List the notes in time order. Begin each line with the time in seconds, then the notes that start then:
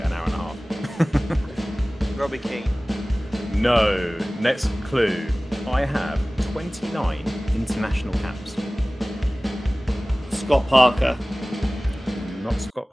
0.04 kick, closed hi-hat
0.27 kick, snare, closed hi-hat
0.49 closed hi-hat
0.70 snare, closed hi-hat
0.93 closed hi-hat
1.13 kick, snare, closed hi-hat
1.35 kick, closed hi-hat
1.47 snare
1.57 snare, closed hi-hat
1.79 kick, closed hi-hat
2.01 kick, snare, closed hi-hat
2.22 closed hi-hat
2.44 snare, closed hi-hat
2.66 kick, closed hi-hat
2.88 snare, closed hi-hat
3.10 kick, closed hi-hat
3.32 snare, closed hi-hat
3.54 kick, closed hi-hat
3.76 kick, snare, closed hi-hat
3.86 closed hi-hat
3.98 closed hi-hat
4.19 snare, closed hi-hat
4.42 closed hi-hat
4.63 kick, snare, closed hi-hat
4.85 closed hi-hat
4.97 snare
5.07 snare, closed hi-hat
5.17 closed hi-hat
5.29 kick, closed hi-hat
5.52 snare, closed hi-hat
5.73 kick, closed hi-hat
5.84 closed hi-hat
5.94 snare, closed hi-hat
6.16 kick, closed hi-hat
6.38 kick, snare, closed hi-hat
6.59 closed hi-hat
6.72 snare
6.82 snare, closed hi-hat
6.92 closed hi-hat
7.04 kick, closed hi-hat
7.26 snare, closed hi-hat
7.48 kick, closed hi-hat
7.59 closed hi-hat
7.69 snare, closed hi-hat
7.91 kick, closed hi-hat
8.13 kick, snare, closed hi-hat
8.35 closed hi-hat
8.47 snare
8.56 snare, closed hi-hat
8.78 kick, closed hi-hat
9.01 snare, closed hi-hat
9.22 kick, closed hi-hat
9.44 snare, closed hi-hat
9.66 kick, closed hi-hat
9.87 kick, snare, closed hi-hat
10.09 kick, closed hi-hat
10.21 snare
10.31 snare, closed hi-hat
10.53 kick, closed hi-hat
10.76 snare, closed hi-hat
10.97 kick, closed hi-hat
11.08 closed hi-hat
11.20 snare
11.31 snare
11.42 snare
11.52 snare
11.62 kick, snare, crash
11.84 kick, ride
11.96 snare
12.06 snare, ride
12.28 ride
12.50 kick, snare, ride